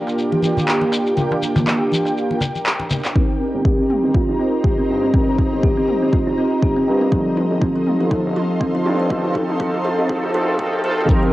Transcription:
Already playing: A#3 D4 F4 G4 A#4 G5
0.07 darbuka ka, shekere
0.19 shekere
0.32 muted conga, high conga
0.42 A#3 D4 F4 G4, high conga, shekere
0.57 muted conga, high conga, darbuka dum, shekere
0.68 clap, shekere
0.81 muted conga, darbuka tek
0.92 darbuka tek, shekere
1.07 shekere
1.17 A#3 D4 F4 G4, muted conga, low conga, shekere
1.31 darbuka ka, high conga
1.42 muted conga, shekere
1.56 darbuka tek, high conga, low conga, darbuka dum, shekere
1.67 clap, muted conga, darbuka ka, shekere
1.92 muted conga, high conga, shekere
2.05 darbuka ka, shekere
2.17 shekere
2.31 muted conga
2.41 darbuka tek, low conga, shekere
2.55 muted conga, shekere
2.66 clap, shekere
2.80 muted conga, high conga
2.90 low conga, shekere
3.04 clap, darbuka tek, shekere
3.16 C4 D#4 G4 A#4 C5 D#5 A#5, kick, mid tom
3.41 C4
3.54 G1
3.65 G4, kick, mid tom
3.79 C4
3.90 mid tom
4.04 G1 C4
4.15 F4, kick, mid tom
4.29 A#1 D#4
4.40 C4 D#4 G4 A#4
4.64 G4, kick, mid tom
4.78 C4
4.89 G2
5.03 C4
5.14 C4 D#4 G4 A#4, kick, mid tom
5.38 C4, kick
5.53 G1
5.63 G4, kick, mid tom
5.77 C4
5.88 mid tom
6.02 G1 C4
6.13 F4, kick, mid tom
6.27 A#1 D#4
6.38 C4 D#4 G4 A#4
6.63 G4, kick, mid tom
6.76 C4
6.87 G2
7.01 C4
7.12 F3 C4 D#4 F4 A4 F5 C6, kick, mid tom
7.37 F3, mid tom
7.51 G1
7.62 C4, kick, mid tom
7.76 F3
7.87 mid tom
8.01 G1 F3
8.11 F3 C4 D#4 F4 A4, kick, mid tom
8.25 G1
8.36 F3, mid tom
8.61 C4, kick, mid tom
8.75 F3
8.86 G2, mid tom
8.99 F3
9.10 F3 C4 D#4 F4 A4, kick, mid tom
9.24 mid tom
9.35 F3, kick, mid tom
9.49 G1, mid tom
9.60 F3 C4 D#4 F4 A4, kick, mid tom
9.74 mid tom
9.85 F3, mid tom
9.99 G1, mid tom
10.09 F3 C4 D#4 F4 A4, kick, mid tom
10.17 mid tom
10.24 G1, mid tom
10.29 mid tom
10.34 D2 F3 C4 D#4 F4 A4, mid tom
10.41 mid tom
10.48 mid tom
10.54 mid tom
10.59 F3 C4 D#4 F4 A4, kick, mid tom
10.66 mid tom
10.73 mid tom
10.79 mid tom
10.84 F3 C4 D#4 F4 A4, mid tom
10.91 mid tom
10.98 G1, mid tom
11.04 mid tom
11.09 C4 D#4 G4 A#4 D#5 G5 C6, kick, shekere
11.23 C4

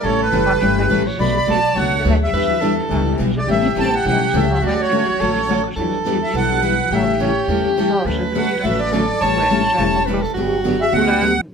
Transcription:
0.03 A1 C#3 E3 G3 A3 C#4 E4 G4 A4 C#5
0.21 B4
0.32 F#1 C#3 E3 G3 A3 C#4 E4 G4 A4
0.61 G1 C#3 E3 G3 A3 C#4 E4 G4 A4
0.78 A3 C#4 G4
0.90 A1 C#3 E3 G3 A3 C#4 E4 G4 A4 B4
1.06 C#5
1.19 B1 B2 F#3 A3 D4 F#4 B4 D5 B5
1.37 B5
1.47 B1 B2 F#3 A3 D4 F#4 B4 A5
1.75 C#2 B2 F#3 A3 D4 F#4 B4 C#5 F#5
1.92 A3 D4 F#4
2.05 D2 B2 F#3 A3 D4 F#4 B4
2.23 E5
2.33 E2 E3 G3 B3 D4 E4 G4 B4
2.61 E3 G3 B3 D4 E4 G4 A4 B4
2.89 C#2 E3 G3 B3 D4 E4 G4 B4
3.06 B3 D4 G4
3.18 B1 E3 G3 B3 D4 E4 G4 B4
3.38 D5
3.47 A1 C#3 E3 G3 A3 C#4 E4 G4 A4 E5
3.75 A1 C#3 E3 G3 A3 C#4 E4 G4 A4 A5
3.95 F#5
4.05 B1 C#3 E3 G3 A3 C#4 E4 G4 A4 F#5
4.22 A3 C#4 G4
4.33 C#2 C#3 E3 G3 A3 C#4 E4 G4 A4 E5
4.53 E5
4.62 D2 D3 F#3 A3 C#4 F#4 A4
4.66 D5
4.81 C#5
4.92 D3 F#3 A3 C#4 F#4 A4
5.20 A1 D3 F#3 A3 C#4 F#4 A4
5.36 A3 C#4 F#4
5.49 D3 F#3 A3 C#4 F#4 A4
5.76 E2 E3 G3 B3 D4 E4 G4 A4 B4
6.05 E3 G3 B3 D4 E4 G4 B4
6.23 E5
6.33 B1 E3 G3 B3 D4 E4 G4 B4 F#5
6.50 B3 D4 G4
6.61 E3 G3 B3 D4 E4 G4 B4
6.91 A1 C#3 E3 G3 A3 C#4 E4 G4 A4 E5
7.20 C#3 E3 G3 A3 C#4 E4 G4 A4 C#5
7.48 E2 C#3 E3 G3 A3 C#4 E4 G4 A4
7.65 A3 C#4 G4
7.77 C#3 E3 G3 A3 C#4 E4 G4 A4
8.05 D2 D3 F#3 A3 C#4 F#4 A4 B4
8.35 D3 F#3 A3 C#4 F#4 A4 F#5
8.63 A1 D3 F#3 A3 C#4 F#4 A4 E5
8.79 C#4 D5
8.84 A3
8.92 D3 F#3 A3 C#4 F#4 A4
9.20 A1 C#3 E3 G3 A3 C#4 E4 G4 A4 C#5 A5
9.50 C#3 E3 G3 A3 C#4 E4 G4 A4
9.77 E1 C#3 E3 G3 A3 C#4 E4 G4 A4 C#5
9.96 A3 C#4 G4
10.06 C#3 E3 G3 A3 C#4 E4 G4 A4 B4
10.22 A4
10.34 G1 D3 F#3 B3 D4 F#4 G4
10.65 D3 F#3 B3 D4 G4
10.81 E5
10.93 D2 D3 F#3 B3 D4 G4 F#5
11.09 B3 D4 G4
11.22 D3 F#3 B3 D4 G4

